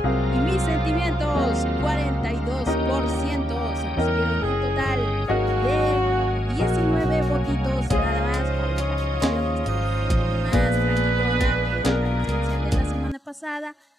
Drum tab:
HH |------|------|------|xxxxxx|
SD |------|------|------|---o--|
BD |------|------|------|o----o|

HH |xxxxxx|
SD |--oo--|
BD |o-o--o|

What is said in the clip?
Y mis sentimientos 42%. Se recibieron un total de 19 votitos nada más. Hoy la votación estuvo un poquito más tranquilona, eh, a, diferencia de la semana pasada.